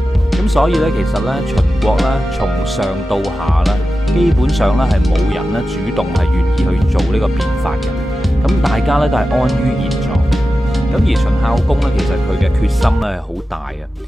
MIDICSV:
0, 0, Header, 1, 5, 480
1, 0, Start_track
1, 0, Tempo, 833333
1, 1628, Time_signature, 4, 2, 24, 8
1, 7502, End_track
2, 0, Start_track
2, 0, Title_t, "Ambient pad"
2, 0, Program_c, 0, 92
2, 0, Note_on_c, 0, 60, 82
2, 0, Note_on_c, 0, 67, 77
2, 0, Note_on_c, 0, 70, 73
2, 1609, Note_off_c, 0, 67, 0
2, 1630, Note_on_c, 0, 63, 75
2, 1630, Note_on_c, 0, 79, 77
2, 3525, Note_off_c, 0, 60, 0
2, 3530, Note_off_c, 0, 63, 0
2, 3530, Note_off_c, 0, 79, 0
2, 3546, Note_on_c, 0, 58, 79
2, 3546, Note_on_c, 0, 68, 77
2, 3547, Note_on_c, 0, 77, 91
2, 7364, Note_off_c, 0, 58, 0
2, 7364, Note_off_c, 0, 68, 0
2, 7364, Note_off_c, 0, 77, 0
2, 7366, Note_off_c, 0, 70, 0
2, 7502, End_track
3, 0, Start_track
3, 0, Title_t, "Tine electric piano"
3, 0, Program_c, 1, 4
3, 0, Control_c, 1, 64, 127
3, 0, Note_on_c, 1, 70, 86
3, 162, Note_off_c, 1, 70, 0
3, 422, Note_on_c, 1, 72, 89
3, 427, Note_on_c, 1, 48, 54
3, 429, Note_on_c, 1, 55, 53
3, 432, Note_on_c, 1, 58, 59
3, 761, Note_off_c, 1, 48, 0
3, 762, Note_off_c, 1, 55, 0
3, 764, Note_off_c, 1, 58, 0
3, 1141, Note_on_c, 1, 77, 105
3, 1167, Note_off_c, 1, 72, 0
3, 1382, Note_on_c, 1, 75, 94
3, 1392, Note_off_c, 1, 77, 0
3, 1637, Control_c, 1, 64, 0
3, 1729, Control_c, 1, 64, 127
3, 2322, Note_off_c, 1, 75, 0
3, 2346, Note_on_c, 1, 51, 54
3, 2349, Note_on_c, 1, 67, 52
3, 2353, Note_on_c, 1, 56, 61
3, 3063, Note_on_c, 1, 68, 89
3, 3524, Note_off_c, 1, 51, 0
3, 3526, Note_off_c, 1, 67, 0
3, 3527, Note_off_c, 1, 56, 0
3, 3542, Note_on_c, 1, 70, 97
3, 3556, Control_c, 1, 64, 0
3, 3560, Note_off_c, 1, 68, 0
3, 3640, Control_c, 1, 64, 127
3, 3785, Note_on_c, 1, 49, 55
3, 3789, Note_on_c, 1, 56, 50
3, 3792, Note_on_c, 1, 60, 61
3, 4120, Note_off_c, 1, 49, 0
3, 4122, Note_off_c, 1, 56, 0
3, 4124, Note_off_c, 1, 60, 0
3, 4261, Note_on_c, 1, 72, 103
3, 4287, Note_off_c, 1, 70, 0
3, 4748, Note_on_c, 1, 49, 55
3, 4749, Note_on_c, 1, 56, 51
3, 4752, Note_on_c, 1, 60, 57
3, 4965, Note_off_c, 1, 49, 0
3, 4966, Note_off_c, 1, 56, 0
3, 4967, Note_off_c, 1, 60, 0
3, 4981, Note_on_c, 1, 77, 114
3, 5006, Note_off_c, 1, 72, 0
3, 5362, Note_on_c, 1, 73, 100
3, 5375, Note_off_c, 1, 77, 0
3, 5468, Note_on_c, 1, 49, 59
3, 5470, Note_on_c, 1, 56, 58
3, 5475, Note_on_c, 1, 48, 65
3, 5802, Note_off_c, 1, 49, 0
3, 5803, Note_off_c, 1, 56, 0
3, 5805, Note_off_c, 1, 48, 0
3, 5942, Note_on_c, 1, 70, 88
3, 5963, Note_off_c, 1, 73, 0
3, 6188, Note_on_c, 1, 49, 48
3, 6190, Note_on_c, 1, 56, 46
3, 6192, Note_on_c, 1, 60, 55
3, 6402, Note_off_c, 1, 70, 0
3, 6405, Note_off_c, 1, 49, 0
3, 6406, Note_off_c, 1, 56, 0
3, 6407, Note_off_c, 1, 60, 0
3, 6421, Note_on_c, 1, 72, 98
3, 6901, Note_on_c, 1, 68, 85
3, 6919, Note_off_c, 1, 72, 0
3, 7379, Note_on_c, 1, 70, 90
3, 7396, Control_c, 1, 64, 0
3, 7399, Note_off_c, 1, 68, 0
3, 7500, Control_c, 1, 64, 127
3, 7502, Note_off_c, 1, 70, 0
3, 7502, End_track
4, 0, Start_track
4, 0, Title_t, "808-style bass"
4, 0, Program_c, 2, 38
4, 0, Note_on_c, 2, 36, 100
4, 81, Note_off_c, 2, 36, 0
4, 88, Note_on_c, 2, 32, 95
4, 885, Note_off_c, 2, 32, 0
4, 908, Note_on_c, 2, 32, 100
4, 1605, Note_off_c, 2, 32, 0
4, 2008, Note_on_c, 2, 32, 99
4, 2468, Note_off_c, 2, 32, 0
4, 2488, Note_on_c, 2, 32, 98
4, 2815, Note_off_c, 2, 32, 0
4, 2828, Note_on_c, 2, 32, 99
4, 3058, Note_off_c, 2, 32, 0
4, 3549, Note_on_c, 2, 34, 105
4, 3913, Note_off_c, 2, 34, 0
4, 3928, Note_on_c, 2, 34, 92
4, 4725, Note_off_c, 2, 34, 0
4, 4749, Note_on_c, 2, 34, 111
4, 5609, Note_on_c, 2, 32, 98
4, 5617, Note_off_c, 2, 34, 0
4, 5836, Note_off_c, 2, 32, 0
4, 5848, Note_on_c, 2, 34, 100
4, 6308, Note_off_c, 2, 34, 0
4, 6328, Note_on_c, 2, 34, 100
4, 6655, Note_off_c, 2, 34, 0
4, 6668, Note_on_c, 2, 34, 108
4, 7129, Note_off_c, 2, 34, 0
4, 7149, Note_on_c, 2, 34, 100
4, 7379, Note_off_c, 2, 34, 0
4, 7389, Note_on_c, 2, 32, 100
4, 7502, Note_off_c, 2, 32, 0
4, 7502, End_track
5, 0, Start_track
5, 0, Title_t, "Drums"
5, 87, Note_on_c, 9, 36, 93
5, 144, Note_off_c, 9, 36, 0
5, 186, Note_on_c, 9, 42, 76
5, 189, Note_on_c, 9, 38, 108
5, 244, Note_off_c, 9, 42, 0
5, 246, Note_off_c, 9, 38, 0
5, 428, Note_on_c, 9, 42, 61
5, 486, Note_off_c, 9, 42, 0
5, 667, Note_on_c, 9, 42, 74
5, 725, Note_off_c, 9, 42, 0
5, 907, Note_on_c, 9, 36, 102
5, 908, Note_on_c, 9, 42, 57
5, 965, Note_off_c, 9, 36, 0
5, 965, Note_off_c, 9, 42, 0
5, 1047, Note_on_c, 9, 42, 53
5, 1050, Note_on_c, 9, 37, 91
5, 1105, Note_off_c, 9, 42, 0
5, 1107, Note_off_c, 9, 37, 0
5, 1147, Note_on_c, 9, 42, 73
5, 1149, Note_on_c, 9, 38, 118
5, 1204, Note_off_c, 9, 42, 0
5, 1207, Note_off_c, 9, 38, 0
5, 1628, Note_on_c, 9, 42, 76
5, 1685, Note_off_c, 9, 42, 0
5, 1869, Note_on_c, 9, 42, 69
5, 1927, Note_off_c, 9, 42, 0
5, 2007, Note_on_c, 9, 36, 100
5, 2064, Note_off_c, 9, 36, 0
5, 2106, Note_on_c, 9, 42, 77
5, 2109, Note_on_c, 9, 38, 111
5, 2164, Note_off_c, 9, 42, 0
5, 2166, Note_off_c, 9, 38, 0
5, 2348, Note_on_c, 9, 42, 63
5, 2406, Note_off_c, 9, 42, 0
5, 2487, Note_on_c, 9, 36, 89
5, 2544, Note_off_c, 9, 36, 0
5, 2588, Note_on_c, 9, 42, 78
5, 2646, Note_off_c, 9, 42, 0
5, 2827, Note_on_c, 9, 36, 102
5, 2827, Note_on_c, 9, 42, 58
5, 2885, Note_off_c, 9, 36, 0
5, 2885, Note_off_c, 9, 42, 0
5, 2907, Note_on_c, 9, 42, 54
5, 2965, Note_off_c, 9, 42, 0
5, 2969, Note_on_c, 9, 37, 98
5, 2988, Note_on_c, 9, 42, 54
5, 3027, Note_off_c, 9, 37, 0
5, 3045, Note_off_c, 9, 42, 0
5, 3548, Note_on_c, 9, 36, 116
5, 3548, Note_on_c, 9, 42, 74
5, 3605, Note_off_c, 9, 36, 0
5, 3605, Note_off_c, 9, 42, 0
5, 3789, Note_on_c, 9, 42, 70
5, 3846, Note_off_c, 9, 42, 0
5, 3927, Note_on_c, 9, 36, 97
5, 3984, Note_off_c, 9, 36, 0
5, 4027, Note_on_c, 9, 42, 76
5, 4029, Note_on_c, 9, 38, 108
5, 4084, Note_off_c, 9, 42, 0
5, 4086, Note_off_c, 9, 38, 0
5, 4269, Note_on_c, 9, 42, 61
5, 4326, Note_off_c, 9, 42, 0
5, 4508, Note_on_c, 9, 42, 78
5, 4565, Note_off_c, 9, 42, 0
5, 4748, Note_on_c, 9, 36, 99
5, 4748, Note_on_c, 9, 42, 54
5, 4805, Note_off_c, 9, 36, 0
5, 4805, Note_off_c, 9, 42, 0
5, 4887, Note_on_c, 9, 42, 54
5, 4890, Note_on_c, 9, 37, 94
5, 4945, Note_off_c, 9, 42, 0
5, 4947, Note_off_c, 9, 37, 0
5, 4987, Note_on_c, 9, 42, 74
5, 4990, Note_on_c, 9, 38, 119
5, 5044, Note_off_c, 9, 42, 0
5, 5047, Note_off_c, 9, 38, 0
5, 5468, Note_on_c, 9, 42, 71
5, 5525, Note_off_c, 9, 42, 0
5, 5709, Note_on_c, 9, 42, 73
5, 5767, Note_off_c, 9, 42, 0
5, 5847, Note_on_c, 9, 36, 92
5, 5905, Note_off_c, 9, 36, 0
5, 5946, Note_on_c, 9, 42, 77
5, 5949, Note_on_c, 9, 38, 108
5, 6004, Note_off_c, 9, 42, 0
5, 6006, Note_off_c, 9, 38, 0
5, 6189, Note_on_c, 9, 42, 61
5, 6246, Note_off_c, 9, 42, 0
5, 6327, Note_on_c, 9, 36, 90
5, 6385, Note_off_c, 9, 36, 0
5, 6428, Note_on_c, 9, 42, 81
5, 6486, Note_off_c, 9, 42, 0
5, 6668, Note_on_c, 9, 36, 98
5, 6668, Note_on_c, 9, 42, 55
5, 6725, Note_off_c, 9, 36, 0
5, 6725, Note_off_c, 9, 42, 0
5, 6807, Note_on_c, 9, 42, 56
5, 6810, Note_on_c, 9, 37, 93
5, 6865, Note_off_c, 9, 42, 0
5, 6867, Note_off_c, 9, 37, 0
5, 6906, Note_on_c, 9, 42, 76
5, 6909, Note_on_c, 9, 38, 123
5, 6964, Note_off_c, 9, 42, 0
5, 6967, Note_off_c, 9, 38, 0
5, 7148, Note_on_c, 9, 36, 89
5, 7205, Note_off_c, 9, 36, 0
5, 7387, Note_on_c, 9, 42, 76
5, 7388, Note_on_c, 9, 36, 115
5, 7445, Note_off_c, 9, 36, 0
5, 7445, Note_off_c, 9, 42, 0
5, 7502, End_track
0, 0, End_of_file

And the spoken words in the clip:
咁所以咧，其实咧秦国咧从上到下咧，基本上咧系冇人咧主动系愿意去做呢个变法嘅，咁大家咧都系安于现状。咁而秦孝公咧，其實佢嘅決心咧係好大嘅。